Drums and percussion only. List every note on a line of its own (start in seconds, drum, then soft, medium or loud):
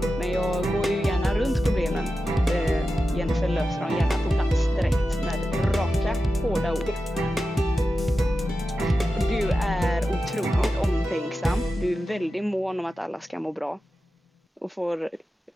0.02 closed hi-hat medium
0.23 closed hi-hat medium
0.43 closed hi-hat soft
0.53 closed hi-hat medium
0.63 closed hi-hat medium
0.84 snare loud
0.84 closed hi-hat medium
1.04 kick loud
1.04 closed hi-hat medium
1.25 kick loud
1.25 closed hi-hat medium
1.45 open hi-hat medium
1.55 kick loud
1.65 kick loud
1.65 closed hi-hat medium
1.86 closed hi-hat medium
2.06 closed hi-hat medium
2.17 closed hi-hat soft
2.27 closed hi-hat medium
2.37 kick loud
2.47 snare loud
2.47 closed hi-hat medium
2.68 kick loud
2.68 closed hi-hat medium
2.88 closed hi-hat medium
2.98 kick loud
3.08 closed hi-hat medium
4.00 kick loud
4.11 snare loud
4.31 kick loud
4.51 kick loud
4.82 kick loud
4.92 kick loud
4.92 closed hi-hat medium
5.13 closed hi-hat medium
5.33 closed hi-hat medium
5.43 closed hi-hat soft
5.53 closed hi-hat medium
5.64 kick loud
5.74 snare loud
5.74 closed hi-hat medium
5.94 kick loud
5.94 closed hi-hat medium
6.15 closed hi-hat medium
6.25 kick loud
6.35 closed hi-hat medium
6.55 closed hi-hat medium
6.76 closed hi-hat medium
6.96 closed hi-hat soft
7.06 closed hi-hat medium
7.17 closed hi-hat medium
7.37 snare loud
7.37 closed hi-hat medium
7.57 kick loud
7.57 closed hi-hat medium
7.78 kick loud
7.78 closed hi-hat medium
7.98 open hi-hat medium
8.08 kick loud
8.19 kick loud
8.19 closed hi-hat medium
8.39 closed hi-hat medium
8.59 closed hi-hat medium
8.70 closed hi-hat soft
8.80 closed hi-hat medium
8.90 kick loud
9.00 snare loud
9.00 closed hi-hat medium
9.21 kick loud
9.21 closed hi-hat medium
9.41 closed hi-hat medium
9.51 kick loud
9.61 closed hi-hat medium
9.82 closed hi-hat medium
10.02 closed hi-hat medium
10.23 closed hi-hat soft
10.28 closed hi-hat medium
10.33 closed hi-hat medium
10.38 closed hi-hat medium
10.43 closed hi-hat medium
10.53 kick loud
10.63 snare loud
10.63 closed hi-hat medium
10.84 kick loud
10.84 closed hi-hat medium
11.45 kick loud
11.45 crash loud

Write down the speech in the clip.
Men jag går ju gärna runt problemen. Eh, Jennifer löser dem gärna på plats direkt med raka, hårda ord. Du är otroligt Ja. omtänksam. Du är väldigt mån om att alla ska må bra. Och får,